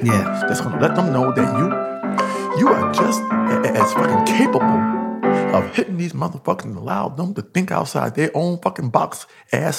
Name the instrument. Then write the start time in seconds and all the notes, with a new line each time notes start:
upright piano
0.09 G1 G2 D5 D6
0.26 E5 E6
0.41 G3 B3 G4 F#5 F#6
0.73 D2 D3
0.89 E5 E6
1.06 G3 B3 G4
1.23 D5 D6
1.38 C2 C3 E5 E6
1.55 D5 D6
1.71 G3 C4 G4 E5 E6
2.03 G1 G2
2.18 C5 C6
2.34 G3 C4 G4
2.50 B4 B5
2.66 D2 D3 C5 C6
2.82 D5 D6
2.98 G3 A3 D4 C5 C6
3.30 A1 A2
3.46 B4 B5
3.64 G3 A3 D4
3.80 C5 C6
3.95 D2 D3 B4 B5
4.12 A4 A5
4.27 F#3 A3 C4
4.45 B4 B5
4.60 A1 A2 A4 A5
4.93 F#3 A3 C4
5.23 G2 D3 B3 D4 G4 B4 G5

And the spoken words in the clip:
Mm-hmm. Yeah. That's gonna let them know that you you are just as fucking capable of hitting these motherfuckers and allow them to think outside their own fucking box ass